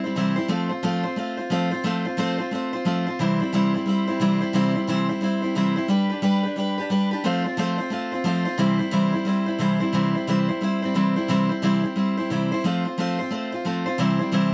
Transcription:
steel-string acoustic guitar
0.04 G3 C4 E4 C5
0.15 C3 E3 G3 C4 E4 C5
0.36 G3 C4 E4 C5
0.48 F3 A3 C4 F4 C5
0.69 C4 F4 C5
0.83 F3 A3 C4 F4 C5
1.03 C4 F4 C5
1.16 A3 C4 F4 C5
1.37 C4 F4 C5
1.50 F3 A3 C4 F4 C5
1.71 C4 F4 C5
1.84 F3 A3 C4 F4 C5
2.05 C4 F4 C5
2.17 F3 A3 C4 F4 C5
2.38 C4 F4 C5
2.51 A3 C4 F4 C5
2.73 C4 F4 C5
2.85 F3 A3 C4 F4 C5
3.07 C4 F4 C5
3.19 C3 E3 G3 C4 E4 C5
3.40 G3 C4 E4 C5
3.53 C3 E3 G3 C4 E4 C5
3.74 G3 C4 E4 C5
3.86 G3 C4 E4 C5
4.07 G3 C4 E4 C5
4.20 C3 E3 G3 C4 E4 C5
4.41 G3 C4 E4 C5
4.53 C3 E3 G3 C4 E4 C5
4.75 G3 C4 E4 C5
4.87 C3 E3 G3 C4 E4 C5
5.09 G3 C4 E4 C5
5.21 G3 C4 E4 C5
5.42 G3 C4 E4 C5
5.55 C3 E3 G3 C4 E4 C5
5.76 G3 C4 E4 C5
5.88 G3 D4 G4 B4
6.09 D4 G4 B4
6.22 G3 D4 G4 B4
6.43 D4 G4 B4
6.56 G3 D4 G4 B4
6.78 D4 G4 B4
6.90 G3 D4 G4 B4
7.11 D4 G4 B4
7.24 F3 A3 C4 F4 C5
7.44 C4 F4 C5
7.57 F3 A3 C4 F4 C5
7.78 C4 F4 C5
7.90 A3 C4 F4 C5
8.12 C4 F4 C5
8.24 F3 A3 C4 F4 C5
8.45 C4 F4 C5
8.58 C3 E3 G3 C4 E4 C5
8.79 G3 C4 E4 C5
8.91 C3 E3 G3 C4 E4 C5
9.13 G3 C4 E4 C5
9.25 G3 C4 E4 C5
9.46 G3 C4 E4 C5
9.59 C3 E3 G3 C4 E4 C5
9.80 G3 C4 E4 C5
9.93 C3 E3 G3 C4 E4 C5
10.14 G3 C4 E4 C5
10.27 C3 E3 G3 C4 E4 C5
10.48 G3 C4 E4 C5
10.61 G3 C4 E4 C5
10.82 G3 C4 E4 C5
10.94 C3 E3 G3 C4 E4 C5
11.16 G3 C4 E4 C5
11.28 C3 E3 G3 C4 E4 C5
11.49 G3 C4 E4 C5
11.62 C3 E3 G3 C4 E4 C5
11.83 G3 C4 E4 C5
11.96 G3 C4 E4 C5
12.17 G3 C4 E4 C5
12.30 C3 E3 G3 C4 E4 C5
12.52 G3 C4 E4 C5
12.64 F3 A3 C4 F4 C5
12.85 C4 F4 C5
12.98 F3 A3 C4 F4 C5
13.19 C4 F4 C5
13.31 A3 C4 F4 C5
13.52 C4 F4 C5
13.65 F3 A3 C4 F4 C5
13.86 C4 F4 C5
13.98 C3 E3 G3 C4 E4 C5
14.19 G3 C4 E4 C5
14.32 C3 E3 G3 C4 E4 C5

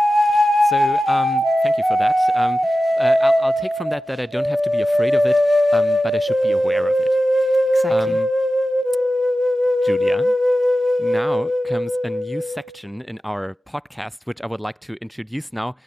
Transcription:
flute
Already playing: G#5
1.06 G5
1.44 E5
1.83 F#5
2.64 E5
4.33 D5
6.28 C5
8.84 B4

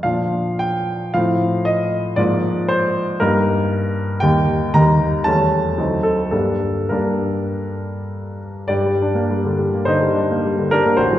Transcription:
grand piano
0.03 A#2 F3 D4 F4 F5
0.59 G5
1.14 A2 F3 C4 F4 F5
1.65 D#5
2.16 G#2 F3 A#3 F4 D5
2.68 C5
3.20 G2 G3 A#3 D#4 A#4
4.20 D#2 G3 A#3 D#4 G5
4.74 D#2 G3 A#3 D#4 A#5
5.24 E2 G3 A3 C#4 A5
5.78 D2 F#3 C4 D#4
6.03 A4
6.31 G2 G3 A#3 D4 A4
6.89 G2 G3 A#3 D4 A#4
8.68 G2 G4 D5
8.85 G3
9.02 D4
9.15 A#3
9.30 G3
9.45 D3
9.59 G3
9.74 A#3
9.85 D3 D#4 C5
10.01 G3
10.14 D4
10.31 A#3
10.45 G3
10.58 D3
10.71 G3 D4 A#4
10.86 A#3
10.97 A1 F#4 C5
11.13 F#3

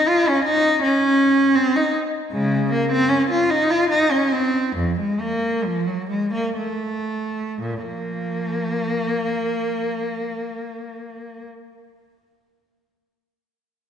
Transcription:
cello
0.08 F4
0.28 C#4
0.45 D#4
0.82 C#4
1.55 C4
1.76 D#4
2.31 C#3 G#3
2.72 A#3
2.92 C4
3.09 C#4
3.30 F4
3.50 D#4
3.70 F4
3.90 D#4
4.11 C#4
4.32 C4
4.76 F2
5.00 G#3
5.21 A#3
5.65 F3
5.87 F#3
6.10 G#3
6.33 A#3
6.58 A3
7.61 A#2
7.81 F3 A#3

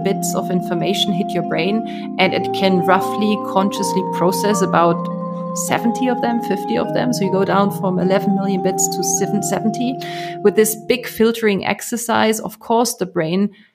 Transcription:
marimba
Already playing: F3
0.02 F4 F5
0.09 F4 F5
0.13 G#3 F4 F5
0.21 F4 F5
0.30 A#3 F4 F5
0.37 F4 F5
0.45 F4 F5
0.51 G#3 F4 F5
0.59 F4 F5
0.66 G3 F4 F5
0.73 F4 F5
0.80 F4 F5
0.87 G#3 F4 F5
0.94 F4 F5
1.01 F4 F5
1.07 C4 F4 F5
1.14 F4 F5
1.21 F4 F5
1.26 G#3 F4
1.30 F5
1.34 F4 F5
1.41 C4 F4 F5
1.48 F4 F5
1.56 F4 F5
1.63 D4 F4 F5
1.70 F4 F5
1.77 F4
1.83 G#3
2.03 C4
2.22 A#2 G4 G5
2.30 G4 G5
2.38 C4 G4 G5
2.44 G4 G5
2.50 G4 G5
2.57 G4 G5
2.62 D4 G5
2.69 G4 G5
2.77 G4 G5
2.82 C4 G4 G5
2.91 G4 G5
2.96 G5
3.00 A#3 C5 C6
3.08 C5 C6
3.15 C5 C6
3.20 C4 C5 C6
3.28 C5 C6
3.35 D4 C5 C6
3.41 C5 C6
3.48 C6
3.53 C5 C6
3.58 C4 C5
3.63 C6
3.69 C5 C6
3.76 F3 A#4 A#5
3.82 A#4 A#5
3.88 A#4 A#5
3.94 G3 A#4 A#5
4.00 A#5
4.04 A#4 A#5
4.12 F3 A#4 A#5
4.19 A#4 A#5
4.25 A#4 A#5
4.32 C4 A#4 A#5
4.38 A#4 A#5
4.44 A#5
4.52 F3 D5 D6
4.72 G3
4.91 G#3 C5 C6
4.98 C5 C6
5.05 C5 C6
5.11 G3 C5 C6
5.19 C5 C6
5.25 C5 C6
5.30 F3 C5
5.35 C6
5.39 C5 C6
5.46 G3 C5 C6
5.53 C5 C6
5.61 C5
5.68 C4 G#4 G#5
5.76 G#4 G#5
5.84 G#4 G#5
5.88 G3 G#4 G#5
5.97 G#4 G#5
6.04 C4 G#4 G#5
6.12 G#4 G#5
6.18 G#5
6.23 D4 G#4 G#5
6.31 G#4 G#5
6.38 G#4 G#5
6.45 G3 G#4 G#5
6.51 G#4 G#5
6.58 G#5
6.62 C4 G#4 G#5
6.70 G#4 G#5
6.84 D#3 D#4 D#5
7.04 F3
7.23 G3 A#4 A#5
7.42 F3
7.63 D#3 G#4 G#5
7.81 F3
8.02 C4 G4 G5
8.08 G4 G5
8.16 G4 G5
8.22 F3 G4 G5
8.30 G4 G5
8.37 G4 G5
8.42 C4 G4 G5
8.51 G4 G5
8.57 D4 G4 G5
8.64 G4 G5
8.71 G4 G5
8.77 G4 G5
8.83 F3 G5
8.87 G4
8.91 G4 G5
8.98 G4 G5
9.02 C4 G5
9.06 G4
9.11 G5
9.17 D#3 G3 D#4
9.22 F4 F5
9.28 F4 F5
9.34 F4 F5
9.41 F4 F5
9.48 F5
9.53 F4 F5
9.60 F4 F5
9.68 F4 F5
9.75 F4 F5
9.82 F4 F5
9.88 F5
9.93 F4 F5
10.01 F4 F5
10.09 F4 F5
10.16 F4 F5
10.23 F4 F5
10.29 F4 F5

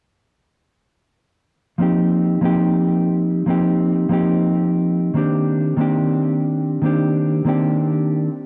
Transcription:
clean electric guitar
1.78 F3 A#3 C4 D#4 G4
2.41 F3 A#3 C4 D#4 G4
3.46 F3 A#3 C4 D#4 G4
4.09 F3 A#3 C4 D#4
4.13 G4
5.14 D#3 A#3 C4 D4
5.18 G4
5.77 D#3 A#3 C4 D4
5.81 G4
6.82 D#3 A#3 C4 D4
6.86 G4
7.45 D#3 A#3 C4 D4
7.49 G4

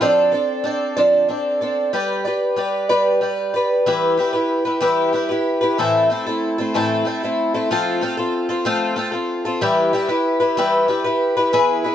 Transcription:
twelve-string acoustic guitar
0.01 D3 F3 C4 D4 A4 D5
0.32 C4 D4 A4 D5
0.64 C4 D4 A4 D5
0.97 D3 F3 C4 D4 A4 D5
1.28 C4 D4 A4 D5
1.61 C4 D4 A4 D5
1.93 G3 G4 B4 D5
2.25 G4 B4 D5
2.56 G3 G4 B4 D5
2.89 G3 G4 B4 D5
3.21 G3 G4 B4 D5
3.54 G4 B4 D5
3.86 E3 G3 E4 G4 B4
4.17 G3 E4 G4 B4
4.33 E4 G4 B4
4.65 E4 G4 B4
4.80 E3 G3 E4 G4 B4
5.13 G3 E4 G4 B4
5.29 E4 G4 B4
5.61 E4 G4 B4
5.78 A2 E3 A3 C4 E4 A4
6.10 A3 C4 E4 A4
6.26 A3 C4 E4 A4
6.58 A3 C4 E4 A4
6.74 A2 E3 A3 C4 E4 A4
7.05 A3 C4 E4 A4
7.23 A3 C4 E4 A4
7.54 A3 C4 E4 A4
7.71 F3 A3 C4 F4 A4
8.01 A3 C4 F4 A4
8.17 C4 F4 A4
8.49 C4 F4 A4
8.65 F3 A3 C4 F4 A4
8.96 A3 C4 F4 A4
9.12 C4 F4 A4
9.45 C4 F4 A4
9.61 E3 G3 E4 G4 B4
9.93 G3 E4 G4 B4
10.08 E4 G4 B4
10.40 E4 G4 B4
10.57 E3 G3 E4 G4 B4
10.88 G3 E4 G4 B4
11.04 E4 G4 B4
11.37 E4 G4 B4
11.53 E3 B3 E4 G#4 B4
11.84 E4 G#4 B4

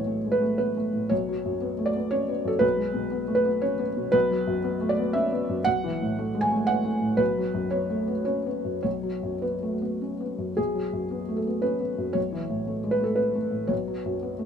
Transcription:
felt piano
Already playing: B1 A2 E3 C#5
0.07 A3
0.25 G#3
0.32 B4
0.41 A3
0.58 B3 B4
0.77 A3
0.93 A2
1.09 B1 C#5
1.29 F#3
1.45 F#2
1.61 B3
1.79 A3
1.86 D5
1.96 B3
2.11 C#4 C#5
2.29 B3
2.45 F#2 A4
2.59 B1 B4
2.77 G#3
2.94 B2
3.11 B3
3.28 A3
3.35 B4
3.45 B3
3.62 C#4 C#5
3.79 B3
3.97 B2
4.12 B1 B4
4.31 F#3
4.47 F#2
4.64 B3
4.81 A3
4.89 D5
4.99 B3
5.13 C#4 E5
5.32 B3
5.49 F#2
5.64 B1 F#5
5.84 E3
6.02 A2
6.19 A3
6.35 G#3
6.41 G#5
6.52 A3
6.67 B3 F#5
6.85 A3
7.01 A2
7.17 B1 B4
7.38 F#3
7.54 F#2
7.71 B3 C#5
7.90 A3
8.08 B3
8.25 C#4 C#5
8.46 B3
8.65 F#2
8.83 B1 C#5
9.03 F#3
9.23 F#2
9.42 B3 B4
9.63 A3
9.82 B3
10.01 C#4
10.20 B3
10.38 F#2
10.57 B1 G#4
10.75 F#3
10.93 F#2
11.11 B3
11.29 A3
11.37 A4
11.47 B3
11.62 C#4 B4
11.80 B3
11.98 F#2
12.13 B1 C#5
12.32 E3
12.50 A2
12.67 A3
12.84 G#3
12.91 B4
13.00 A3 A4
13.16 B3 B4
13.35 A3
13.51 A2
13.67 B1 C#5
13.88 F#3
14.06 F#2
14.22 B3
14.39 A3

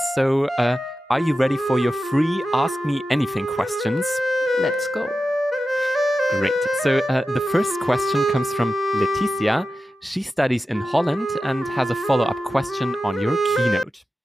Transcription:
clarinet
Already playing: F5
0.47 F5
0.67 D#5
1.15 F4
1.39 G4
1.59 G#4
1.82 G4
2.03 F4
2.45 G#4
2.68 F4
2.93 F4
3.12 G4
3.38 G#4
3.57 G#4
3.62 B4
3.68 G#4
3.80 B4
4.02 C5
4.46 B4
4.69 C5
5.07 D5
5.51 C5
5.58 B4
5.66 C5
5.95 D5
6.19 C5
6.41 B4
6.65 C5
6.79 D#5
6.86 D5
7.27 G#4
7.47 G4
7.71 F4
7.91 G4
8.14 G#4
8.35 G4
10.73 F4
10.98 G4
11.18 G#4
11.42 G4
11.62 F4
12.04 G#4
12.25 F4
12.51 F4
12.69 G4
12.94 G#4
13.13 G#4 B4
13.24 G#4
13.56 C5

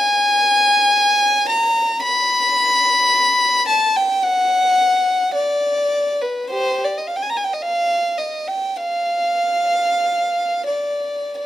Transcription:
violin
Already playing: G#5
1.49 A#5
2.03 B5
3.69 A5
3.96 G5
4.23 F#5
5.34 D5
6.21 B4
6.50 G4 C5
6.84 D5
6.98 D#5
7.07 F5
7.16 G5
7.22 G#5
7.30 A#5
7.37 G#5
7.44 G5
7.53 D#5
7.62 F5
8.17 D#5
8.47 G5
8.77 F5
10.67 D5
11.38 D5

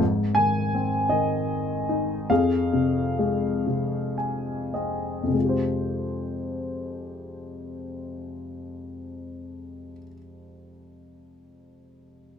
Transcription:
grand piano
0.00 G#2
0.35 D#3 G#5
0.74 C4
1.09 D#3 D#5
1.89 D#4
2.30 F2 G#4 F5
2.73 C3
3.19 G#3
3.67 C3
4.18 G#5
4.74 C4 D#5
5.23 F2
5.28 C3
5.33 G#3
5.39 F4
5.44 G4
5.49 C5

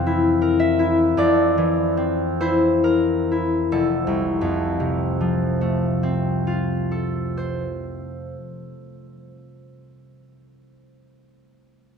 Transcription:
harp
Already playing: F2 E3 C4 C5 F5
0.06 E4
0.42 A#4
0.59 E5
0.79 E4
1.17 F2 D5
1.58 E3
1.97 C4
2.41 E4 C5
2.84 A#4
3.31 E4
3.72 F1 A4
4.07 C2
4.41 F2
4.80 C3
5.20 F3
5.61 A3
6.03 C4
6.47 F4
6.91 A4
7.37 C5

